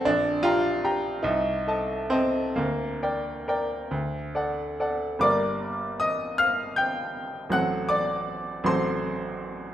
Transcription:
\new Staff \with { instrumentName = "Grand piano" } { \time 6/8 \key g \minor \tempo 4. = 50 << { d'8 f'4 ees'4 c'8 | bes4. r4. | <d'' d'''>4 <ees'' ees'''>8 <f'' f'''>8 <g'' g'''>4 | <fis'' fis'''>8 <d'' d'''>4 <c'' c'''>4. | } \\ { bes,,8 <g' g'' bes''>8 <g' g'' bes''>8 c,8 <a' ees'' a''>8 <a' ees'' a''>8 | d,8 <bes' d'' g''>8 <bes' d'' g''>8 d,8 <a' d'' fis''>8 <a' d'' fis''>8 | <g,, g bes bes'>2. | <a,, fis c' a'>4. <a,, fis c' a'>4. | } >> }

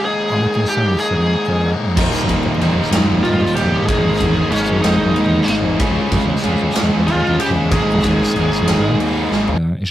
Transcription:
<<
  \new Staff \with { instrumentName = "Lead electric guitar" } { \time 6/8 \key aes \major \tempo 4. = 63 aes'4 g'8 aes'4 r8 | r2 f'8 g'8 | aes'4 des'8 ees'4 r8 | r2 f'8 g'8 |
aes'2 r4 | }
  \new Staff \with { instrumentName = "Distorted electric guitar" } { \time 6/8 \key aes \major r2. | <ees, bes, ees g bes ees'>8 <ees g bes ees'>8 <ees g bes ees'>8 <ees g bes ees'>8 <ees g bes ees'>8 <ees g bes ees'>8 | <aes, ees aes bes ees'>8 <aes bes ees'>8 <ees aes bes ees'>8 <aes bes ees'>8 <ees aes bes ees'>8 <aes bes ees'>8 | <des aes des' f' aes'>8 <des' f' aes'>8 <aes des' f' aes'>8 <des' f' aes'>8 <aes des' f' aes'>8 <des' f' aes'>8 |
<aes, ees aes bes ees'>8 <aes bes ees'>8 <ees aes bes ees'>8 <aes bes ees'>8 <ees aes bes ees'>8 <aes bes ees'>8 | }
  \new Staff \with { instrumentName = "Distorted electric guitar" } { \time 6/8 \key aes \major <aes, ees aes bes ees'>4 <ees aes bes ees'>8 <aes, ees aes bes ees'>4 <aes bes ees'>8 | <ees, bes, ees g bes ees'>4 <ees g bes ees'>8 <ees, bes, ees g bes ees'>4 <ees g bes ees'>8 | <aes, ees aes bes ees'>4 <ees aes bes ees'>8 <aes, ees aes bes ees'>4 <aes bes ees'>8 | <des aes des' f' aes'>4 <aes des' f' aes'>8 <des aes des' f' aes'>4 <des' f' aes'>8 |
<aes, ees aes bes ees'>4 <ees aes bes ees'>8 <aes, ees aes bes ees'>4 <aes bes ees'>8 | }
  \new Staff \with { instrumentName = "Overdriven electric guitar" } { \clef bass \time 6/8 \key aes \major r2. | <ees, bes, ees>2. | <aes, ees aes>2. | <des aes des'>2. |
<aes, ees aes>2. | }
  \new Staff \with { instrumentName = "Fingered electric bass" } { \clef bass \time 6/8 \key aes \major r2. | ees,,8 ees,,8 ees,,8 ees,,8 ees,,4 | aes,,4 aes,,8 aes,,8 ees,8 aes,,8 | des,8 des,8 des,8 des,8 des,4 |
aes,,4 aes,,8 aes,,8 ees,8 aes,,8 | }
  \new DrumStaff \with { instrumentName = "Drums" } \drummode { \time 6/8 r4. r4. | <cymc bd>8 <bd cymr>8 cymr8 <cymr sn>8 cymr8 cymr8 | <bd cymr>8 <bd cymr>8 cymr8 <cymr sn>8 cymr8 cymr8 | <bd cymr>8 <bd cymr>8 cymr8 <cymr sn>8 cymr8 cymr8 |
<bd cymr>8 <bd cymr>8 cymr8 <cymr sn>8 cymr8 sn16 tomfh16 | }
>>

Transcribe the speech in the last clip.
Amit én személy szerint szeretek a nézemben, hogy egyrészt, hogy egy multinacionális cég, ahogy mondtam is, közel száz országban vagyunk jelen közel száz éve, és